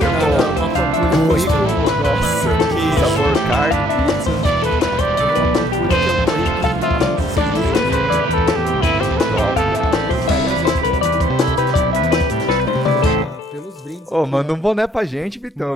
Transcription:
<<
  \new Staff \with { instrumentName = "Clean electric guitar" } { \time 4/4 \key a \minor \tempo 4 = 164 b'8 c''8 a'8 c''8 f''8 e''8 d''8 c''8 | d''8 a'8 b'8 c''8 d''8 b'8 a'8 g'8 | b'8 c''8 a'8 c''8 f''8 e''8 d''8 c''8 | d''8 a'8 b'8 c''8 d''8 b'8 a'8 g'8 |
b'8 c''8 a'8 c''8 f''8 e''8 d''8 c''8 | d''8 a'8 b'8 c''8 d''8 b'8 a'8 g'8 | b'8 c''8 a'8 c''8 f''8 e''8 d''8 c''8 | e''8 d''8 c''8 b'8 d''8 c''8 a'8 b'8 |
d''8 e''8 b'8 g'8 b'8 c''8 d''8 a'8 | r1 | }
  \new Staff \with { instrumentName = "Trumpet" } { \time 4/4 \key a \minor f'8 a'8 g'8 e'8 d'8 d'4 r8 | d'8 e'8 b'8 b'8~ \tuplet 3/2 { b'4 a'8~ a'8 g'4 } | e'8 a'8 g'8 e'8 d'8 d'4 r8 | d''8 b'8 b'8 d''4.~ d''16 r8. |
c''4 a'4 a'8 f'4 r8 | d'8 e'8 b'8 b'8~ \tuplet 3/2 { b'4 a'8~ a'8 g'4 } | e'8 g'8 b'8 g'8 a'8 a'4 r8 | r1 |
r1 | r1 | }
  \new Staff \with { instrumentName = "Clean electric guitar" } { \time 4/4 \key a \minor << { r4. c'8 c''4. c'8~ | c'4. e'16 g'16 e'16 g'8. g'8 c'8~ | c'4. c'8 b'2 | r4. g'8 a'16 b'8. g'8 d'8 |
r4. f'8 f'2 | r4. g'8 e'16 g'8. g'8 c'8~ | c'4. c'8 g'4 g'8 c'8 | e'8 b'8 e'16 g'8. b'4 e'8 g'8 |
e'8 b'8 g'4 a'16 b'8. e'8 <a c' g' c''>8 | r1 | } \\ { f4 a4. f4. | a,4 a4. e4. | a,4 a4. e8 c8 d8 | e4 g4. b,4. |
f4 a4. f8 f8 g8 | a,4 a4. e4. | a,4 a4. e4. | c4. g4 c4. |
c4. g4 c4 a,8 | r1 | } >> }
  \new Staff \with { instrumentName = "Overdriven electric guitar" } { \time 4/4 \key a \minor <f a d' f'>1 | <a, e a c' e'>1 | <a, e a c' e'>1 | <e g b e'>1 |
<f a d' f'>1 | <a, e a c' e'>1 | <a, e a c' e'>1 | r1 |
r1 | r1 | }
  \new Staff \with { instrumentName = "Fingered electric bass" } { \clef bass \time 4/4 \key a \minor f,,8. a,,16 r16 f,,8 r16 c,8 r8 c,16 r16 f,,8 | a,,8. a,,8 a,,8. e,16 r16 e,8. e,8 c,16 | g,,8. e,16 r16 a,,8 r16 g,,8 r8 g,,16 r16 a,,8 | e,,8. e,,8 e,,8. b,,16 r16 b,,8. b,,8 g,,16 |
f,,8. a,,16 r16 f,,8 r16 c,8 r8 c,16 r16 f,,8 | a,,8. a,,8 a,,8. e,16 r16 e,8. e,8 c,16 | g,,8. e,16 r16 a,,8 r16 g,,8 r8 a,,8 b,,8 | c,8. e,8 r16 c,8 e,8. c8. c8 |
b,,8. e,8 r16 a,16 r16 c,8 r16 c8. a,,8 | r1 | }
  \new DrumStaff \with { instrumentName = "Drums" } \drummode { \time 4/4 <hh bd>8 hh16 bd16 <hh sn>8 <hh bd>8 <hh bd>8 hh16 bd16 <hh sn>8 <hho bd>8 | <hh bd>8 hh16 bd16 <hh sn>8 <hh bd>8 hh8 hh16 bd16 <hh sn>8 <hh sn>8 | <hh bd>8 hh16 bd16 <hh sn>8 <hh bd sn>8 <hh bd>8 hh16 bd16 <hh sn>8 <hho bd>8 | <hh bd>8 hh16 bd16 <hh sn>16 sn16 <hh bd>8 hh8 hh16 bd16 <hh sn>8 hh8 |
<hh bd>8 hh16 bd16 <hh sn>8 <hh bd>8 <hh bd>8 hh16 bd16 <hh sn>8 <hho bd>8 | <hh bd>8 hh16 bd16 <hh sn>8 <hh bd>8 hh8 hh16 bd16 <hh sn>8 hh8 | <hh bd>8 <hh sn>16 bd16 <hh sn>8 <hh bd>8 <hh bd>8 hh16 bd16 <hh sn>8 <hho bd>16 sn16 | <cymc bd>8 hh16 hh16 <hh sn>16 <hh bd>16 hh16 <hh bd>16 hh16 hh16 <hh bd>8 <hh sn>16 <hh bd>16 hh16 <hh sn>16 |
<hh bd>8 hh16 hh16 <hh sn>16 <hh bd sn>16 hh16 <hh sn>16 sn8 tommh8 toml8 <cymc bd>8 | r4 r4 r4 r4 | }
>>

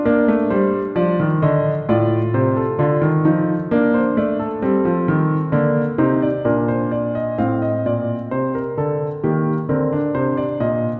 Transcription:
<<
  \new Staff \with { instrumentName = "Grand piano" } { \time 4/4 \key bes \major \tempo 4 = 66 << { bes'8 c''8 d''8 ees''8 d''8 c''16 a'4~ a'16 | bes'16 c''16 d''16 a'4~ a'16 bes'8 c''16 d''16 bes'16 c''16 d''16 ees''16 | f''16 ees''16 d''8 c''16 bes'16 a'8 g'8 bes'8 c''16 d''16 ees''8 | } \\ { d'2 f'4 f'8 ees'8 | d'4 c'4 bes8 ees'8 d'4 | c'2 bes8 c'16 d'4~ d'16 | } >> }
  \new Staff \with { instrumentName = "Grand piano" } { \clef bass \time 4/4 \key bes \major bes16 a16 g8 f16 ees16 d8 a,8 c8 d16 ees16 f8 | bes8 a8 g16 f16 ees8 d8 c8 bes,4 | a,8 bes,8 c8 d8 ees8 d8 c8 bes,8 | }
>>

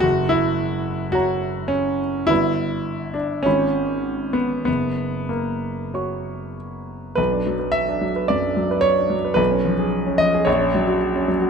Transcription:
\new Staff \with { instrumentName = "Grand piano" } { \time 4/4 \key b \minor \tempo 4 = 106 << { fis'8 e'4. fis'4 cis'8 r8 | e'4. d'8 cis'4. b8 | b4 ais2 r4 | b'4 e''4 d''4 cis''4 |
b'4. dis''8 cis''4. r8 | } \\ { fis,,2 <cis'' ais''>2 | <g,, fis' b' b''>2 <gis,, eis' cis'' b''>2 | fis,,2 <fis' cis'' cis'''>2 | b,,16 d'16 fis16 b'8 d'16 fis16 b'16 fis,16 d'16 fis16 b'8 d'16 fis16 b'16 |
b,,16 cis'16 eis16 gis'8 cis'16 eis16 gis'16 ais,,16 cis'16 fis16 fis'8 cis'16 fis16 fis'16 | } >> }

